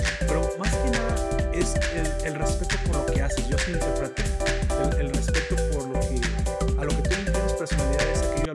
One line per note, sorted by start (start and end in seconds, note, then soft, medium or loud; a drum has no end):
0.00 0.14 A1 loud
0.00 8.45 G4 medium
0.00 0.11 D5 medium
0.00 8.45 G5 medium
0.06 clap loud
0.06 shaker medium
0.21 0.47 A1 medium
0.21 0.42 C5 loud
0.21 closed hi-hat soft
0.21 shaker soft
0.28 0.47 G4 medium
0.28 0.47 B4 medium
0.28 0.47 C5 medium
0.28 0.47 D5 loud
0.28 open hi-hat loud
0.28 shaker medium
0.43 closed hi-hat medium
0.43 shaker soft
0.50 shaker soft
0.65 0.91 A1 medium
0.65 clap medium
0.65 shaker soft
0.72 0.91 G4 medium
0.72 0.91 B4 medium
0.72 0.91 C5 medium
0.72 0.91 D5 loud
0.72 kick medium
0.72 open hi-hat loud
0.72 shaker medium
0.87 closed hi-hat medium
0.87 shaker soft
0.95 1.24 E1 loud
0.95 1.07 G4 medium
0.95 1.07 B4 medium
0.95 1.07 C5 medium
0.95 1.07 D5 loud
0.95 clap loud
0.95 shaker soft
1.09 2.38 E4 loud
1.09 2.38 G4 medium
1.09 2.38 D5 loud
1.09 kick loud
1.09 closed hi-hat soft
1.09 shaker soft
1.17 open hi-hat loud
1.17 shaker loud
1.31 1.57 E1 loud
1.31 closed hi-hat medium
1.31 shaker soft
1.39 1.60 D5 loud
1.39 kick loud
1.39 snare soft
1.39 shaker medium
1.54 shaker soft
1.61 1.90 E1 loud
1.61 snare medium
1.61 open hi-hat loud
1.61 shaker loud
1.75 1.97 D5 loud
1.75 kick loud
1.75 closed hi-hat medium
1.75 shaker soft
1.83 clap loud
1.83 shaker medium
1.97 2.23 E1 medium
1.97 closed hi-hat soft
1.97 shaker soft
2.04 2.27 D5 loud
2.04 open hi-hat loud
2.04 shaker loud
2.19 closed hi-hat medium
2.19 shaker soft
2.27 shaker medium
2.41 2.68 E1 medium
2.41 2.48 E4 medium
2.41 2.49 G4 medium
2.41 2.48 D5 medium
2.41 shaker soft
2.49 kick medium
2.49 open hi-hat loud
2.49 shaker loud
2.63 closed hi-hat medium
2.63 shaker soft
2.71 3.01 E1 loud
2.71 clap loud
2.71 shaker medium
2.86 kick loud
2.86 closed hi-hat medium
2.86 shaker soft
2.93 3.07 E4 medium
2.93 3.07 G4 medium
2.93 3.07 D5 medium
2.93 open hi-hat loud
2.93 shaker medium
3.08 3.34 E1 loud
3.08 3.20 B4 medium
3.08 closed hi-hat medium
3.08 shaker soft
3.15 kick loud
3.15 snare soft
3.15 shaker medium
3.30 3.42 D5 medium
3.30 shaker soft
3.37 3.67 E1 loud
3.37 snare medium
3.37 open hi-hat loud
3.37 shaker medium
3.52 3.64 C5 medium
3.52 kick loud
3.52 closed hi-hat medium
3.52 shaker soft
3.59 clap loud
3.59 shaker medium
3.74 4.00 E1 medium
3.74 3.95 B4 loud
3.74 closed hi-hat soft
3.74 shaker soft
3.81 4.00 E4 medium
3.81 4.00 G4 medium
3.81 4.00 D5 loud
3.81 open hi-hat loud
3.81 shaker loud
3.95 closed hi-hat medium
3.95 shaker soft
4.04 shaker medium
4.17 4.44 E1 medium
4.17 clap medium
4.17 shaker soft
4.25 kick medium
4.25 open hi-hat loud
4.25 shaker medium
4.40 4.47 E4 medium
4.40 4.47 G4 medium
4.40 4.47 D5 medium
4.40 closed hi-hat medium
4.40 shaker soft
4.47 4.77 E1 loud
4.47 clap loud
4.47 shaker medium
4.62 kick loud
4.62 closed hi-hat medium
4.62 shaker soft
4.70 4.83 E4 loud
4.70 4.83 G4 medium
4.70 4.83 D5 loud
4.70 open hi-hat loud
4.70 shaker loud
4.84 5.10 A1 loud
4.84 closed hi-hat medium
4.84 shaker soft
4.91 5.13 B4 loud
4.91 kick loud
4.91 snare soft
4.91 shaker medium
5.06 shaker soft
5.14 5.43 A1 loud
5.14 snare medium
5.14 open hi-hat loud
5.14 shaker medium
5.28 5.50 B4 medium
5.28 kick loud
5.28 closed hi-hat medium
5.28 shaker soft
5.36 clap loud
5.36 shaker medium
5.50 5.76 A1 medium
5.50 closed hi-hat soft
5.50 shaker soft
5.57 5.79 B4 medium
5.57 open hi-hat loud
5.57 shaker medium
5.72 closed hi-hat medium
5.72 shaker soft
5.80 shaker medium
5.94 6.20 A1 medium
5.94 6.01 G4 medium
5.94 6.01 B4 medium
5.94 6.01 C5 medium
5.94 6.01 D5 medium
5.94 shaker soft
6.01 kick medium
6.01 open hi-hat loud
6.01 shaker medium
6.16 closed hi-hat medium
6.16 shaker soft
6.24 6.54 A1 loud
6.24 clap loud
6.24 shaker medium
6.39 kick loud
6.39 closed hi-hat medium
6.39 shaker soft
6.46 6.60 G4 medium
6.46 6.60 B4 medium
6.46 6.60 C5 medium
6.46 6.60 D5 medium
6.46 open hi-hat loud
6.46 shaker medium
6.60 6.87 A1 loud
6.60 6.73 G4 medium
6.60 closed hi-hat medium
6.60 shaker soft
6.68 kick loud
6.68 snare soft
6.68 shaker soft
6.83 6.95 B4 medium
6.83 shaker soft
6.90 7.20 A1 loud
6.90 snare medium
6.90 open hi-hat loud
6.90 shaker medium
7.05 7.17 D5 medium
7.05 kick loud
7.05 closed hi-hat medium
7.05 shaker soft
7.12 clap loud
7.12 shaker soft
7.26 7.53 A1 medium
7.26 7.48 C5 medium
7.26 closed hi-hat soft
7.26 shaker soft
7.34 7.53 G4 medium
7.34 7.53 B4 medium
7.34 7.53 C5 medium
7.34 7.53 D5 loud
7.34 open hi-hat loud
7.34 shaker loud
7.48 closed hi-hat medium
7.48 shaker soft
7.57 shaker medium
7.71 7.97 A1 medium
7.71 clap medium
7.71 shaker soft
7.78 7.97 G4 medium
7.78 7.97 B4 medium
7.78 7.97 C5 medium
7.78 7.97 D5 loud
7.78 kick medium
7.78 open hi-hat loud
7.78 shaker medium
7.93 closed hi-hat medium
7.93 shaker soft
8.00 8.30 E1 loud
8.00 8.13 G4 loud
8.00 8.13 B4 medium
8.00 8.13 C5 medium
8.00 8.13 D5 loud
8.00 clap loud
8.00 shaker soft
8.15 8.45 E4 loud
8.15 8.45 G4 medium
8.15 8.45 D5 loud
8.15 kick loud
8.15 closed hi-hat medium
8.15 shaker soft
8.22 open hi-hat loud
8.22 shaker medium
8.37 8.45 E1 loud
8.37 closed hi-hat medium
8.37 shaker soft